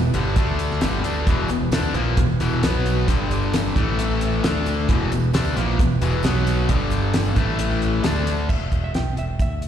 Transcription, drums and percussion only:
0.14 closed hi-hat
0.25 tambourine
0.36 kick, closed hi-hat
0.49 tambourine
0.59 closed hi-hat, tambourine
0.70 snare, tambourine
0.81 snare, closed hi-hat, tambourine
0.93 tambourine
1.04 closed hi-hat, tambourine
1.15 tambourine
1.27 kick, closed hi-hat
1.48 closed hi-hat, tambourine
1.60 tambourine
1.72 snare, closed hi-hat, tambourine
1.83 tambourine
1.94 closed hi-hat
2.17 kick, closed hi-hat
2.29 tambourine
2.40 closed hi-hat, tambourine
2.53 tambourine
2.63 snare, closed hi-hat, tambourine
2.86 closed hi-hat, tambourine
3.08 kick, closed hi-hat
3.31 closed hi-hat, tambourine
3.42 tambourine
3.53 snare, closed hi-hat, tambourine
3.76 kick, closed hi-hat
3.99 closed hi-hat
4.10 tambourine
4.21 closed hi-hat
4.33 tambourine
4.44 snare, closed hi-hat, tambourine
4.66 closed hi-hat, tambourine
4.89 kick, closed hi-hat
5.12 closed hi-hat, tambourine
5.23 tambourine
5.33 snare, closed hi-hat, tambourine
5.44 tambourine
5.56 closed hi-hat, tambourine
5.79 kick, closed hi-hat
5.90 tambourine
6.01 closed hi-hat, tambourine
6.12 tambourine
6.23 snare, closed hi-hat, tambourine
6.46 closed hi-hat, tambourine
6.69 kick, closed hi-hat
6.80 tambourine
6.90 closed hi-hat, tambourine
7.02 tambourine
7.14 snare, closed hi-hat, tambourine
7.25 tambourine
7.36 kick, closed hi-hat
7.48 tambourine
7.59 closed hi-hat, tambourine
7.71 tambourine
7.82 closed hi-hat
8.04 snare, closed hi-hat, tambourine
8.27 closed hi-hat, tambourine
8.38 tambourine
8.49 kick, crash
8.72 kick, closed hi-hat
8.94 snare, closed hi-hat
9.17 closed hi-hat
9.39 kick, closed hi-hat
9.62 closed hi-hat

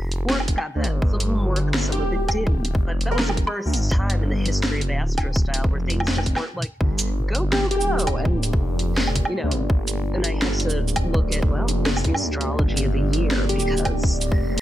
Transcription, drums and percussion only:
0.12 closed hi-hat
0.30 snare
0.40 low woodblock
0.48 kick, closed hi-hat
0.58 low woodblock
0.84 closed hi-hat
1.02 kick
1.20 closed hi-hat
1.56 closed hi-hat
1.74 snare
1.92 closed hi-hat
2.29 kick, closed hi-hat, low woodblock
2.47 kick
2.65 closed hi-hat
2.75 kick
3.01 closed hi-hat
3.19 snare
3.29 low woodblock
3.37 kick, closed hi-hat
3.47 low woodblock
3.74 closed hi-hat
3.91 kick
4.10 closed hi-hat
4.46 closed hi-hat
4.63 snare
4.81 closed hi-hat
5.18 kick, closed hi-hat, low woodblock
5.36 kick
5.54 closed hi-hat
5.64 kick
5.90 closed hi-hat
6.00 low woodblock
6.08 snare, closed hi-hat
6.11 closed hi-hat
6.13 closed hi-hat
6.16 closed hi-hat, low woodblock
6.26 kick, closed hi-hat
6.36 snare, low woodblock
6.62 closed hi-hat
6.81 kick
6.99 closed hi-hat, shaker
7.35 closed hi-hat
7.53 snare
7.71 closed hi-hat
7.81 shaker
7.99 shaker
8.07 kick, closed hi-hat, low woodblock
8.25 kick
8.43 closed hi-hat, shaker
8.53 kick
8.79 closed hi-hat
8.98 snare
9.07 low woodblock
9.16 kick, closed hi-hat
9.25 low woodblock
9.51 closed hi-hat
9.70 kick
9.88 closed hi-hat, shaker
10.24 closed hi-hat
10.42 snare
10.60 closed hi-hat
10.70 shaker
10.88 shaker
10.96 kick, closed hi-hat, low woodblock
11.14 kick
11.32 closed hi-hat, shaker
11.43 kick
11.68 closed hi-hat, shaker
11.86 snare
11.97 low woodblock
12.04 kick, closed hi-hat
12.14 low woodblock
12.41 closed hi-hat
12.59 kick
12.77 closed hi-hat, shaker
13.13 closed hi-hat
13.31 snare
13.49 closed hi-hat
13.60 shaker
13.77 shaker
13.85 kick, closed hi-hat, low woodblock
14.04 kick
14.21 closed hi-hat, shaker
14.32 kick

